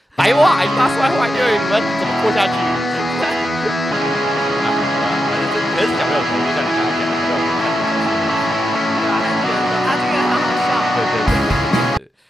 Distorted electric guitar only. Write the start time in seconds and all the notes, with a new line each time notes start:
0.19 C#3
0.43 C#4
0.66 G#3
0.88 C#4
1.11 G#4
1.34 E4
1.58 C#4
1.80 E4
2.04 B2
2.28 B3
2.52 E3
2.76 B3
2.99 G#4
3.22 E4
3.45 B3
3.68 E4
3.91 C#3 E3 G#3 C#4 G#4
4.14 C#3 E3 G#3 C#4 G#4
4.37 C#3 E3 G#3 C#4 G#4
4.59 C#3 E3 G#3 C#4 G#4
4.82 C#3 E3 G#3 C#4 G#4
5.04 C#3 E3 G#3 C#4 G#4
5.28 C#3 E3 G#3 C#4 G#4
5.50 C#3 E3 G#3 C#4 G#4
5.73 B2 E3 B3 E4 G#4
5.96 B2 E3 B3 E4 G#4
6.21 B2 E3 B3 E4 G#4
6.44 B2 E3 B3 E4 G#4
6.66 B2 E3 B3 E4 G#4
6.89 B2 E3 B3 E4 G#4
7.13 B2 E3 B3 E4 G#4
7.37 B2 E3 B3 E4 G#4
7.60 A2 E3 A3 C#4 E4
7.83 A2 E3 A3 C#4 E4
8.06 A2 E3 A3 C#4 E4
8.28 A2 E3 A3 C#4 E4
8.51 A2 E3 A3 C#4 E4
8.74 A2 E3 A3 C#4 E4
8.97 A2 E3 A3 C#4 E4
9.20 A2 E3 A3 C#4 E4
9.43 B2 F#3 B3 D4 F#4
9.66 B2 F#3 B3 D4 F#4
9.89 B2 F#3 B3 D4 F#4
10.11 B2 F#3 B3 D4 F#4
10.35 B2 F#3 B3 D4 F#4
10.57 B2 F#3 B3 D4 F#4
10.79 B2 F#3 B3 D4 F#4
11.03 B2 F#3 B3 D4 F#4
11.26 C#3 E3 G#3 C#4 G#4
11.48 C#3 E3 G#3 C#4 G#4
11.71 C#3 E3 G#3 C#4 G#4
11.93 C#3